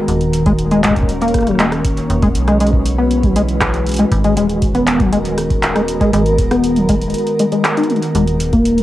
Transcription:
Already playing: D#3 F#4 A#4
0.08 D#1, closed hi-hat
0.21 A#3 C#4, closed hi-hat
0.33 closed hi-hat
0.46 G#3, kick, closed hi-hat
0.59 closed hi-hat
0.71 G#3, closed hi-hat
0.84 G#3, kick, clap, closed hi-hat
0.90 kick
0.96 kick, closed hi-hat
1.03 kick
1.09 closed hi-hat
1.22 A#3, closed hi-hat
1.28 closed hi-hat
1.34 kick, cross-stick, closed hi-hat
1.39 cross-stick, closed hi-hat
1.43 cross-stick
1.47 F#3, cross-stick, closed hi-hat
1.51 cross-stick
1.55 cross-stick
1.60 G#3, clap, closed hi-hat
1.72 cross-stick, closed hi-hat
1.85 kick, closed hi-hat
1.97 closed hi-hat
2.10 E1 E3, closed hi-hat
2.23 G#3, kick, closed hi-hat
2.30 G#3 B4
2.35 B1, closed hi-hat
2.48 G#3, cross-stick, closed hi-hat
2.60 G#3, closed hi-hat
2.67 closed hi-hat
2.73 kick
2.86 closed hi-hat
2.98 B3
3.11 closed hi-hat
3.23 F#3, kick, closed hi-hat
3.36 G#3, closed hi-hat
3.49 closed hi-hat
3.61 kick, cross-stick, clap, closed hi-hat
3.74 closed hi-hat
3.86 closed hi-hat
3.89 closed hi-hat
3.92 closed hi-hat
3.94 closed hi-hat
3.96 G#3, closed hi-hat
4.12 G#1 D#3, kick, closed hi-hat
4.24 G#3 A#4, closed hi-hat
4.37 D#1 G#3, closed hi-hat
4.49 closed hi-hat
4.62 kick, closed hi-hat
4.68 B3
4.75 B3, closed hi-hat
4.87 clap, closed hi-hat
5.00 F#3, kick, closed hi-hat
5.12 G#3, closed hi-hat
5.25 closed hi-hat
5.38 cross-stick, closed hi-hat
5.50 kick, closed hi-hat
5.63 clap, closed hi-hat
5.76 G#3, cross-stick, closed hi-hat
5.88 closed hi-hat
6.01 G#3, kick, closed hi-hat
6.13 G#1 G#3, closed hi-hat
6.26 closed hi-hat
6.38 D#1, kick, closed hi-hat
6.51 B3, cross-stick, closed hi-hat
6.64 closed hi-hat
6.76 F#3, closed hi-hat
6.89 G#3, kick, closed hi-hat
7.02 closed hi-hat
7.10 closed hi-hat
7.14 closed hi-hat
7.18 closed hi-hat
7.27 closed hi-hat
7.39 G#3, closed hi-hat
7.52 G#3, closed hi-hat
7.64 cross-stick, clap, closed hi-hat
7.77 D#4, closed hi-hat
7.83 closed hi-hat
7.90 G#3, closed hi-hat
7.96 closed hi-hat
8.02 closed hi-hat
8.15 D#1 G#3, closed hi-hat
8.27 closed hi-hat
8.40 A#3, closed hi-hat
8.48 C#4
8.53 A#3, kick, closed hi-hat
8.58 F#4
8.65 closed hi-hat
8.78 F#3, closed hi-hat

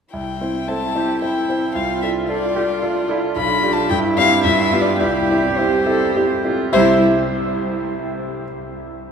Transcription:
0.13 C2 E4 G5
0.41 C4 E4 C5
0.68 C4 E4 A4 C5 A5
0.95 C4 E4 G4 C5
1.22 C4 E4 C5 G5
1.49 C4 E4 C5
1.74 C2 F4 F5
2.02 D4 F4 A4 E5
2.28 D4 F4 A4 D5
2.55 D4 F4 G4 A4
2.82 D4 F4 A4
3.08 D4 E4 F4 A4
3.36 B1 D4 B5
3.63 D4 F4 G4
3.72 A5
3.90 G2 E4 G5
4.17 C4 E4 G4 F5
4.44 G2 F4 E5
4.73 B3 F4 G4
4.81 D5
4.99 C2 E4 G4 D5
5.30 C4 E4 G4
5.57 C4 E4 G4 C5
5.86 C4 E4 G4 A4
6.16 C4 E4 G4
6.44 C4 E4 F4 G4
6.72 C2 C3 G3 C4 E4 G4 C5 E5

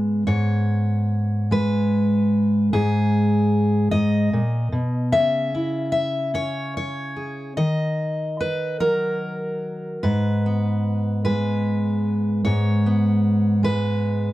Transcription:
Already playing: G#2 G#3 B3 B4
0.27 G#2 C#5
1.51 G#3 B4
2.73 G#2 G#4
3.91 G#2 D#5
4.33 A#2
4.72 B2
5.12 C#3 E5
5.55 E4
5.92 E5
6.34 C#4 C#5
6.77 C#5
7.16 G#4
7.57 D#3 D#5
8.40 B4
8.80 F#3 A#4
10.03 G#2 B4
10.46 B3
11.25 G#3 B4
12.45 G#2 C#5
12.86 B3
13.63 G#3 B4

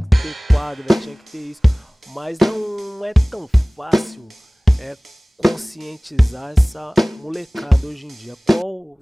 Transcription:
0.12 kick, crash
0.50 kick, open hi-hat
0.88 snare, open hi-hat
1.26 open hi-hat
1.64 kick, open hi-hat
2.02 open hi-hat
2.40 snare, open hi-hat
2.78 open hi-hat
3.16 kick, open hi-hat
3.54 kick, open hi-hat
3.91 snare, open hi-hat
4.30 open hi-hat
4.67 kick, open hi-hat
5.05 open hi-hat
5.43 snare, open hi-hat
5.80 open hi-hat
6.19 kick, open hi-hat
6.57 kick, open hi-hat
6.96 snare, open hi-hat
7.34 open hi-hat
7.55 snare
7.72 kick, open hi-hat
8.09 open hi-hat
8.47 snare, open hi-hat

